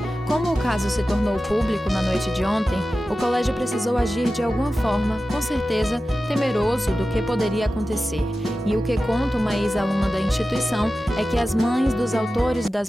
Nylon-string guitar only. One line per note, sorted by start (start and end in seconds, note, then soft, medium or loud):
0.02 0.29 E3 medium
0.02 0.29 C#4 medium
0.02 0.30 E4 medium
0.02 0.27 F#4 medium
0.29 0.55 E3 soft
0.29 0.56 C#4 medium
0.29 0.56 E4 medium
0.29 0.55 F#4 medium
0.54 0.82 B2 medium
0.54 0.82 B3 medium
0.54 0.82 D#4 medium
0.54 0.82 F#4 medium
0.54 0.81 B4 medium
0.82 1.09 D#4 soft
0.82 1.09 F#4 soft
0.82 1.08 B4 soft
1.09 1.61 B2 medium
1.09 1.61 B3 medium
1.09 1.61 D#4 medium
1.09 1.63 F#4 medium
1.09 1.64 B4 medium
1.61 1.88 B3 medium
1.61 1.88 D#4 medium
1.61 1.88 F#4 medium
1.61 1.86 B4 medium
1.88 2.14 D#4 soft
1.88 2.15 F#4 soft
1.88 2.14 B4 medium
2.14 2.41 B2 medium
2.14 2.41 B3 medium
2.14 2.41 D#4 medium
2.14 2.41 F#4 medium
2.14 2.39 B4 medium
2.41 2.68 D#4 soft
2.41 2.68 F#4 soft
2.41 2.67 B4 medium
2.67 2.93 E3 medium
2.67 2.94 B3 medium
2.67 2.94 E4 medium
2.67 2.91 F#4 medium
2.67 2.93 G#4 medium
2.92 3.19 E4 soft
2.92 3.19 F#4 medium
2.92 3.20 G#4 medium
3.19 3.72 E3 medium
3.19 3.71 B3 medium
3.19 3.71 E4 medium
3.19 3.74 F#4 medium
3.19 3.72 G#4 medium
3.71 3.98 B3 medium
3.71 3.98 E4 medium
3.71 3.97 F#4 medium
3.71 3.98 G#4 medium
3.98 4.24 E4 soft
3.98 4.24 F#4 medium
3.98 4.24 G#4 medium
4.23 4.50 E3 medium
4.23 4.51 B3 medium
4.23 4.51 E4 medium
4.23 4.49 F#4 medium
4.23 4.51 G#4 loud
4.50 4.78 E4 soft
4.50 4.77 F#4 medium
4.50 4.78 G#4 medium
4.77 5.03 B2 medium
4.77 5.04 B3 medium
4.77 5.04 D#4 medium
4.77 5.04 F#4 medium
4.77 5.02 B4 medium
5.03 5.29 D#4 soft
5.03 5.30 F#4 soft
5.03 5.30 B4 medium
5.30 5.82 B2 medium
5.30 5.80 B3 medium
5.30 5.82 D#4 medium
5.30 5.83 F#4 medium
5.30 5.83 B4 medium
5.81 6.08 B3 medium
5.81 6.09 D#4 medium
5.81 6.09 F#4 medium
5.81 6.07 B4 medium
6.08 6.34 D#4 soft
6.08 6.35 F#4 soft
6.08 6.34 B4 medium
6.34 6.61 B2 medium
6.34 6.61 B3 medium
6.34 6.61 D#4 medium
6.34 6.61 F#4 medium
6.34 6.59 B4 medium
6.60 6.88 D#4 soft
6.60 6.88 F#4 medium
6.60 6.87 B4 medium
6.87 7.13 A#2 medium
6.87 7.14 E3 medium
6.87 7.14 F#3 medium
6.87 7.13 C#4 medium
6.87 7.14 E4 medium
6.87 7.12 A#4 medium
7.13 7.39 E3 soft
7.13 7.40 C#4 soft
7.13 7.40 E4 soft
7.13 7.40 A#4 medium
7.39 7.92 A#2 medium
7.39 7.91 E3 medium
7.39 7.95 F#3 medium
7.39 7.93 C#4 medium
7.39 7.92 E4 medium
7.39 7.93 A#4 medium
7.92 8.19 E3 medium
7.92 8.18 C#4 medium
7.92 8.19 E4 medium
7.92 8.16 A#4 medium
8.18 8.45 E3 soft
8.18 8.45 C#4 medium
8.18 8.45 E4 medium
8.18 8.44 A#4 medium
8.45 8.71 A#2 medium
8.45 8.72 E3 medium
8.45 8.71 F#3 medium
8.45 8.70 C#4 medium
8.45 8.71 E4 medium
8.45 8.69 A#4 medium
8.70 8.97 E3 soft
8.70 8.97 C#4 medium
8.70 8.98 E4 soft
8.70 8.97 A#4 medium
8.97 9.23 B2 medium
8.97 9.24 B3 medium
8.97 9.24 D#4 medium
8.97 9.23 F#4 medium
8.97 9.21 B4 medium
9.22 9.50 D#4 soft
9.22 9.50 F#4 soft
9.22 9.49 B4 soft
9.50 10.02 B2 medium
9.50 10.01 B3 medium
9.50 10.01 D#4 medium
9.50 10.04 F#4 medium
9.50 10.04 B4 medium
10.01 10.28 B3 medium
10.01 10.29 D#4 medium
10.01 10.29 F#4 medium
10.01 10.27 B4 medium
10.28 10.55 D#4 soft
10.28 10.55 F#4 soft
10.28 10.55 B4 medium
10.54 10.81 B2 medium
10.54 10.82 B3 medium
10.54 10.82 D#4 medium
10.54 10.82 F#4 medium
10.54 10.80 B4 medium
10.81 11.08 D#4 soft
10.81 11.08 F#4 soft
10.81 11.07 B4 medium
11.07 11.34 E3 medium
11.07 11.34 B3 medium
11.07 11.34 E4 medium
11.07 11.32 F#4 medium
11.07 11.34 G#4 medium
11.33 11.59 E4 soft
11.33 11.60 F#4 soft
11.33 11.59 G#4 medium
11.59 12.12 E3 medium
11.59 12.11 B3 medium
11.59 12.12 E4 medium
11.59 12.15 F#4 medium
11.59 12.13 G#4 medium
12.12 12.38 B3 medium
12.12 12.39 E4 medium
12.12 12.36 F#4 medium
12.12 12.39 G#4 medium
12.38 12.64 E4 soft
12.38 12.64 F#4 medium
12.38 12.64 G#4 medium
12.64 12.68 E3 medium
12.64 12.68 B3 medium